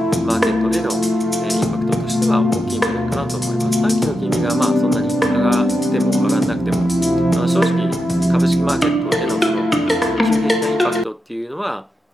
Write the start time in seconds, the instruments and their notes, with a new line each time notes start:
Already playing: analog synth pad A3 E4 F4
0.12 sub bass F2, kick, shaker
0.30 open hi-hat, shaker
0.42 sub bass C2, cross-stick, open hi-hat, shaker
0.73 shaker
0.90 sub bass F1, open hi-hat, shaker
1.03 open hi-hat, shaker
1.20 sub bass F1, shaker
1.33 shaker
1.50 open hi-hat, shaker
1.62 sub bass G1, analog synth pad B2, kick, open hi-hat, shaker
1.92 kick, shaker
2.10 sub bass G1, open hi-hat, shaker
2.22 open hi-hat, shaker
2.52 sub bass G2, kick, shaker
2.70 open hi-hat, shaker
2.82 sub bass D2, cross-stick, open hi-hat, shaker
3.12 kick, shaker
3.29 sub bass G1, open hi-hat, shaker
3.42 open hi-hat, shaker
3.60 sub bass G1, shaker
3.72 shaker
3.89 open hi-hat, shaker
4.02 sub bass A1, analog synth pad C3 G3 B3 D4, kick, open hi-hat, shaker
4.32 kick, shaker
4.50 sub bass A1, open hi-hat, shaker
4.62 open hi-hat, shaker
4.92 sub bass A2, kick, shaker
5.09 open hi-hat, shaker
5.22 sub bass E2, cross-stick, open hi-hat, shaker
5.53 shaker
5.70 sub bass A1, open hi-hat, shaker
5.82 open hi-hat, shaker
6.00 sub bass A1, shaker
6.13 shaker
6.29 open hi-hat, shaker
6.42 sub bass D2, analog synth pad F3 E4, kick, open hi-hat, shaker
6.73 kick, shaker
6.90 sub bass D2, open hi-hat, shaker
7.02 open hi-hat, shaker
7.32 sub bass D1, kick, shaker
7.50 open hi-hat, shaker
7.62 sub bass A1, cross-stick, open hi-hat, shaker
7.92 kick, shaker
8.10 sub bass D2, kick, open hi-hat, shaker
8.22 open hi-hat, shaker
8.40 sub bass D2, shaker
8.52 shaker
8.69 open hi-hat, shaker
8.81 sub bass F1, analog synth pad A3 E4 F4, synth pluck D4, kick, open hi-hat, shaker
9.12 synth pluck A4, kick, shaker
9.29 sub bass F1, open hi-hat, shaker
9.42 synth pluck E4, open hi-hat, shaker
9.72 sub bass F2, synth pluck D4, kick, shaker
9.89 synth pluck A4, open hi-hat, shaker
10.02 sub bass C2, cross-stick, open hi-hat, shaker
10.20 synth pluck A3
10.32 shaker
10.49 sub bass F1, synth pluck A4, open hi-hat, shaker
10.62 open hi-hat, shaker
10.80 sub bass F1, synth pluck F4, shaker
10.93 shaker